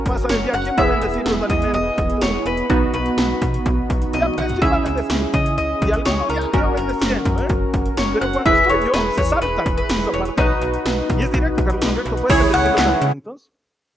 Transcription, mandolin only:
0.29 0.54 C#5 medium
0.54 0.78 F#5 loud
0.78 1.50 E5 loud
1.50 1.73 D#5 medium
1.74 2.22 D#5 medium
2.22 2.46 C#5 medium
2.46 2.93 B4 medium
2.94 3.86 B4 medium
4.14 4.38 D#5 medium
4.38 4.62 F#5 medium
4.62 5.33 E5 loud
5.34 5.56 D#5 medium
5.58 6.05 D#5 medium
6.05 6.29 C#5 medium
6.30 6.76 A#4 medium
6.77 7.69 A#4 medium
7.97 8.22 C#5 medium
8.21 8.45 F#5 loud
8.46 8.70 E5 loud
8.69 8.93 C#5 medium
8.93 9.17 B4 medium
9.18 9.41 C#5 medium
9.41 9.76 B4 medium
9.77 10.13 B4 medium
10.14 10.20 C#5 medium
10.37 12.02 D#5 medium
12.54 13.14 F#5 loud

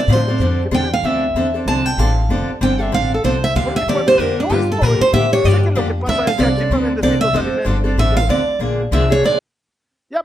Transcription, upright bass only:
0.08 0.39 A2 medium
0.39 0.70 F2 medium
0.71 1.02 E2 medium
1.03 1.33 D2 medium
1.34 1.65 E2 medium
1.66 1.96 C2 medium
1.98 2.28 A1 medium
2.29 2.47 F1 medium
2.48 muted upright bass stroke soft
2.61 2.91 G1 medium
2.92 3.23 A1 medium
3.24 3.54 C2 medium
3.55 3.86 D2 medium
3.86 4.17 E2 medium
4.18 4.49 F2 medium
4.50 4.80 G2 medium
4.82 4.99 A#2 medium
5.00 muted upright bass stroke soft
5.13 5.43 A2 medium
5.44 5.75 G2 medium
5.76 6.06 F2 medium
6.07 6.38 D2 medium
6.39 6.70 C2 loud
6.70 7.01 D2 medium
7.01 7.32 C2 loud
7.33 7.51 F1 medium
7.52 muted upright bass stroke soft
7.65 7.96 G1 medium
7.96 8.27 A1 medium
8.28 8.59 D2 medium
8.59 8.90 A#1 medium
8.91 9.22 C2 medium
9.23 9.39 D2 medium

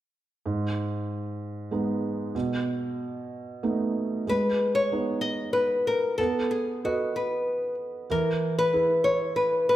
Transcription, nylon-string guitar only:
4.29 4.74 B4 medium
4.75 5.21 C#5 medium
5.21 5.53 D#5 medium
5.53 5.87 B4 medium
5.87 6.16 A#4 medium
6.18 6.51 A4 medium
6.51 6.83 G#4 medium
6.85 7.13 F#4 medium
7.16 7.74 B4 medium
8.11 8.58 A#4 medium
8.59 9.04 B4 medium
9.04 9.34 C#5 medium
9.36 9.68 B4 medium
9.69 9.76 B4 medium

